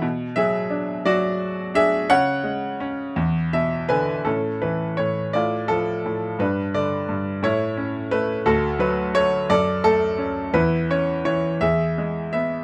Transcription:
<<
  \new Staff \with { instrumentName = "Grand piano" } { \time 6/8 \key e \mixolydian \tempo 4. = 57 << { r8 e''4 d''4 e''8 | fis''2 e''8 <b' gis''>8 | \key a \major a'8 b'8 cis''8 d''8 a'4 | b'8 d''4 cis''4 b'8 |
a'8 b'8 cis''8 d''8 a'4 | b'8 cis''8 cis''8 e''4 e''8 | } \\ { r8 gis'4 fis'4 gis'8 | cis''2 r4 | cis'4. f'4. | d'4. e'4. |
fis'4. a'4. | e'4. gis'4. | } >> }
  \new Staff \with { instrumentName = "Grand piano" } { \clef bass \time 6/8 \key e \mixolydian b,8 fis8 d'8 fis4 d'8 | cis8 gis8 cis'8 e,8 b,8 d8 | \key a \major a,8 e8 a,8 a,8 f8 a,8 | g,8 d8 g,8 a,8 cis'8 a8 |
d,8 fis8 a8 fis,8 a8 cis'8 | e,8 cis'8 e8 e,8 gis8 b8 | }
>>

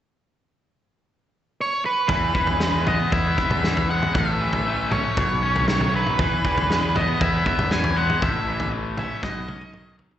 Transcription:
<<
  \new Staff \with { instrumentName = "Lead electric guitar" } { \time 4/4 \key e \major \tempo 4 = 118 r2. cis''8 b'8~ | b'4. dis''8 e''4. fis''8 | e''4. cis''4. cis''8 b'8~ | b'4. dis''8 e''8 e''8 gis''8 fis''8 |
e''4 r8 e''8 dis''4. r8 | }
  \new Staff \with { instrumentName = "Overdriven electric guitar" } { \clef bass \time 4/4 \key e \major r1 | e8 e8 gis8 b8 e'8 b8 e8 gis8 | a,8 e8 a8 cis'8 b,8 cis'8 dis8 fis8 | e8 e8 gis8 b8 e'8 b8 e8 gis8 |
a,8 e8 a8 cis'8 b,8 cis'8 dis8 fis8 | }
  \new Staff \with { instrumentName = "Picked electric bass" } { \clef bass \time 4/4 \key e \major r1 | e,8 e,4. e,8 e,4. | a,,2 b,,2 | e,8 e,4. e,8 e,4. |
a,,2 b,,2 | }
  \new DrumStaff \with { instrumentName = "Drums" } \drummode { \time 4/4 r4 r4 r4 r4 | <bd tomfh>8 bd16 tomfh16 sn8 <tomfh toml>8 bd8 bd16 <tomfh toml>16 sn16 tomfh8 toml16 | <bd tomfh>8. tomfh16 r8 <tomfh toml>8 bd8. tomfh16 sn16 tomfh8 toml16 | <bd tomfh>8 bd16 tomfh16 sn8 <tomfh toml>8 bd8 bd16 <tomfh toml>16 sn16 tomfh8 toml16 |
<bd tomfh>8. tomfh16 r8 <tomfh toml>8 <bd sn>8 tommh16 tommh16 toml8 tomfh16 tomfh16 | }
>>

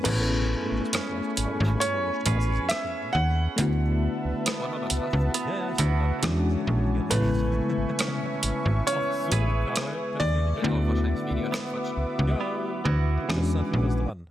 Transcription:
<<
  \new Staff \with { instrumentName = "Analog synth pad" } { \time 4/4 \key a \major \tempo 4 = 68 << { cis'''1 | a''1 | cis'''1 | d'''2. d'''4 | } \\ { <a gis'' b''>1 | <b' e'' fis''>2. <cis'' gis''>4 | <b' e''>1 | <b' e'' fis''>2. <b' fis'' gis''>4 | } >> }
  \new Staff \with { instrumentName = "Grand piano" } { \time 4/4 \key a \major b'2 cis''4 e''8 fis''8~ | fis''4. r2 r8 | b'2 cis''4. d''8~ | d''2~ d''8 r4. | }
  \new Staff \with { instrumentName = "Clean electric guitar" } { \time 4/4 \key a \major a4 cis'4 cis'8 <cis' gis' b'>4. | d4 b4 b8 <b e' fis'>8 e4 | a4 cis'4 cis'8 <gis' b'>4. | d4 b4 b8 <b e' fis'>8 e4 | }
  \new Staff \with { instrumentName = "FM electric piano" } { \time 4/4 \key a \major <b cis' e' gis'>1 | <a b e' fis'>2. <gis cis' d' fis'>4 | <cis gis b e'>1 | <a b e' fis'>2. <gis cis' d' fis'>4 | }
  \new Staff \with { instrumentName = "FM bass" } { \clef bass \time 4/4 \key a \major a,,8. gis,,16 r8 gis,,16 gis,,16 r8 a,,8 r8 dis,8 | d,8. cis,16 r8 cis,16 cis,16 r8 d,8 e,8 bes,,8 | a,,8. gis,,16 r8 gis,,16 gis,,16 r8 a,,8 r8 dis,8 | d,8. cis,16 r8 cis,16 cis,16 r8 d,8 e,8 bes,,8 | }
  \new DrumStaff \with { instrumentName = "Drums" } \drummode { \time 4/4 <cymc hh>4 <hh ss>8 hh8 hh8 hh8 <hh ss>4 | hh4 <hh ss>8 hh8 hh8 hh8 <hh ss>4 | hh4 <hh ss>8 hh8 hh8 hh8 <hh ss>4 | r4 ss4 r4 ss4 | }
>>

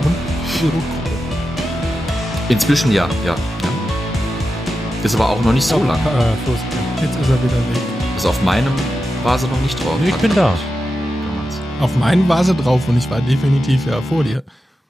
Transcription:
<<
  \new Staff \with { instrumentName = "Clean electric guitar" } { \time 4/4 \key d \major \tempo 4 = 117 d''4. r8 b'8 d''8 e''4 | e''2 cis''4 b'8 cis''8~ | cis''4. r8 b'4 fis''4 | fis''4. e''8 d''4 cis''8 cis''8 |
cis''8 d''2. r8 | d''1~ | d''1 | }
  \new Staff \with { instrumentName = "Overdriven electric guitar" } { \time 4/4 \key d \major <e gis b e'>8 <gis b e'>8 <e gis b e'>8 <gis b e'>8 <e gis b e'>8 <gis b e'>8 <e gis b e'>8 <gis b e'>8 | <a, e a cis' e'>8 <a cis' e'>8 <e a cis' e'>8 <a cis' e'>8 <a, e a cis' e'>8 <a cis' e'>8 <e a cis' e'>8 <a cis' e'>8 | <a, e a cis' e'>8 <a cis' e'>8 <e a cis' e'>8 <a cis' e'>8 <a, e a cis' e'>8 <a cis' e'>8 <e a cis' e'>8 <a cis' e'>8 | <b, fis b d' fis'>8 <b d' fis'>8 <fis b d' fis'>8 <b d' fis'>8 <b, fis b d' fis'>8 <b d' fis'>8 <fis b d' fis'>8 <b d' fis'>8 |
<b, fis b d' fis'>8 <b d' fis'>8 <fis b d' fis'>8 <b d' fis'>8 <b, fis b d' fis'>8 <b d' fis'>8 <fis b d' fis'>8 <b d' fis'>8 | <d fis a d'>1~ | <d fis a d'>1 | }
  \new Staff \with { instrumentName = "Distorted electric guitar" } { \clef bass \time 4/4 \key d \major <e, b, e>8 <b, e>8 <e, b, e>4. <b, e>8 <e, b, e>8 <b, e>8 | <a, e a>8 <e a>8 <a, e a>4. <e a>8 <a, e a>8 <e a>8 | <a, e a>8 <e a>8 <a, e a>4. <e a>8 <a, e a>8 <e a>8 | <b, fis b>8 <fis b>8 <b, fis b>4. <fis b>8 <b, fis b>8 <fis b>8 |
<b, fis b>8 <fis b>8 <b, fis b>4. <fis b>8 <b, fis b>8 <fis b>8 | <d a d'>1~ | <d a d'>1 | }
  \new Staff \with { instrumentName = "Overdriven electric guitar" } { \clef bass \time 4/4 \key d \major <e, b, e>2.~ <e, b, e>8 <e, b, e>8 | <a, e a>2.~ <a, e a>8 <a, e a>8 | <a, e a>2.~ <a, e a>8 <a, e a>8 | <b, fis b>2.~ <b, fis b>8 <b, fis b>8 |
<b, fis b>2.~ <b, fis b>8 <b, fis b>8 | <d a d'>1~ | <d a d'>1 | }
  \new Staff \with { instrumentName = "Fingered electric bass" } { \clef bass \time 4/4 \key d \major e,,8 e,,8 e,,8 e,,8 e,,8 e,,8 e,,8 e,,8 | a,,8 a,,8 a,,4 a,,8 a,,8 fis,8 a,,8 | a,,8 a,,8 a,,8 a,,8 a,,8 a,,8 a,,8 a,,8 | b,,8 b,,8 b,,4 b,,8 b,,8 a,8 b,,8 |
b,,8 b,,8 b,,8 b,,8 b,,8 b,,8 b,,8 b,,8 | d,1~ | d,1 | }
  \new DrumStaff \with { instrumentName = "Drums" } \drummode { \time 4/4 <hho bd>8 <hho bd>8 <hho sn>8 hho16 sn16 <hho bd>8 <hho bd>8 <hho sn>8 <hho bd>8 | <cymc bd>8 <hho bd>16 sn16 <hho sn>8 hho8 <hho bd>8 <hho bd>8 <hho sn>8 <hho bd>8 | <hho bd>8 <hho bd>16 sn16 <hho sn>8 hho8 <hho bd>8 <hho bd>8 <hho sn>8 <hho bd>8 | <hho bd>8 <hho bd>16 sn16 <hho sn>8 hho16 sn16 <hho bd>8 <hho bd>8 <hho sn>8 <hho bd>8 |
<hho bd>8 <hho bd>16 sn16 <hho sn>8 hho16 sn16 <hho bd>8 <hho bd>8 <hho sn>8 <hho sn>16 sn16 | <hc sn>4 r4 r4 r4 | r4 r4 r4 r4 | }
>>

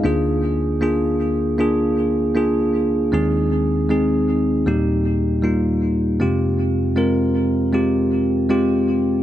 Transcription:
<<
  \new Staff \with { instrumentName = "Tine electric piano" } { \time 4/4 \key bes \dorian \tempo 4 = 78 <bes d' f' aes'>4 <bes d' f' aes'>4 <bes d' f' aes'>4 <bes d' f' aes'>4 | <aes c' ees' aes'>4 <aes c' ees' aes'>4 <g bes ees' g'>4 <g bes ees' f'>4 | <aes c' f' g'>4 <aes c' f' bes'>4 <aes c' f' g'>4 <aes c' f' g'>4 | }
  \new Staff \with { instrumentName = "Tine electric piano" } { \clef bass \time 4/4 \key bes \dorian <d, d>1 | <ees, ees>2 <ees, bes,>2 | <f, c>1 | }
>>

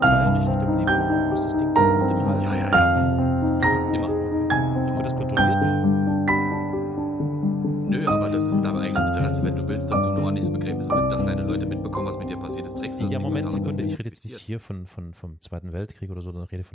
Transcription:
<<
  \new Staff \with { instrumentName = "Grand piano" } { \time 3/4 \key c \minor \tempo 4 = 66 <f'' f'''>4 <g'' g'''>4 <bes' bes''>4 | <f'' f'''>4 <bes'' bes'''>4 <aes'' aes'''>4 | <g'' g'''>4 <b'' b'''>2 | <ees'' ees'''>4 <f'' f'''>4 <d'' d'''>4 |
<d'' d'''>4 <c'' c'''>4 r4 | }
  \new Staff \with { instrumentName = "Grand piano" } { \clef bass \time 3/4 \key c \minor c,16 g,16 c'16 ees'16 g'16 ees'16 g'16 ees'16 g,16 c'16 g,16 c'16 | f,16 c16 c'16 ees'16 aes'16 ees'16 aes'16 ees'16 c16 c'16 c16 c'16 | g,16 d16 g16 d'16 g'16 d'16 g'16 d'16 d16 g16 d16 g16 | aes,16 ees16 g16 c'16 f,16 des16 f16 des'16 g,16 d16 f16 b16 |
c,16 g,16 ees16 c'16 g'16 c'16 g'16 c'16 g,16 ees16 g,16 ees16 | }
>>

